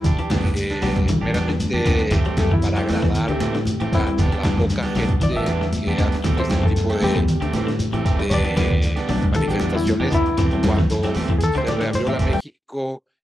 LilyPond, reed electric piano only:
<<
  \new Staff \with { instrumentName = "Reed electric piano" } { \time 4/4 \key a \dorian \tempo 4 = 116 r1 | r8 a'16 e'4. g'4~ g'16 <c' e'>8 | r2 d''16 <dis'' e''>4.~ <dis'' e''>16~ | <dis'' e''>16 c''8 a'8. g'2 r8 |
<cis'' d''>2 a'16 g'8 e'8. <dis' e'>8~ | <dis' e'>4. r8 <gis' a'>16 c''16 d''8 c''16 e''8 g''16 | }
  \new Staff \with { instrumentName = "Reed electric piano" } { \clef bass \time 4/4 \key a \dorian r4. <fis g d'>2~ <fis g d'>8 | r8 <c b g'>8 r2. | r8 <fis g d'>2.~ <fis g d'>8 | <c a b>4. <c g b>8 r2 |
r4. <fis g d'>2~ <fis g d'>8 | <g b c'>8 r2. r8 | }
>>